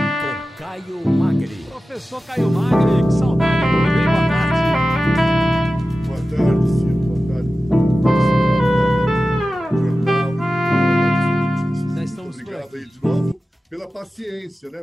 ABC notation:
X:1
M:4/4
L:1/16
Q:"Swing 16ths" 1/4=90
K:C
V:1 name="Cor anglais"
D2 z12 z2 | z4 (3E2 C2 D2 (3E2 D2 E2 (3C2 D2 E2- | E2 z12 z2 | c3 B3 A4 z2 G2 F2- |
F6 z8 z2 |]
V:2 name="Tine electric piano"
z6 [A,,D,G,CE]2 z6 [B,,E,A,DG]2 | [C,,B,,E,A,DG]4 z2 [C,,B,,E,A,DG]6 z2 [C,,B,,E,A,DE]2- | [C,,B,,E,A,DE]4 z2 [C,,B,,E,A,DFG]6 z2 [C,,B,,E,A,DE]2 | [C,,B,,E,A,DG]6 z4 [B,,E,A,DG]4 z2 |
[A,,D,G,CF]6 z8 [B,,E,A,DG]2 |]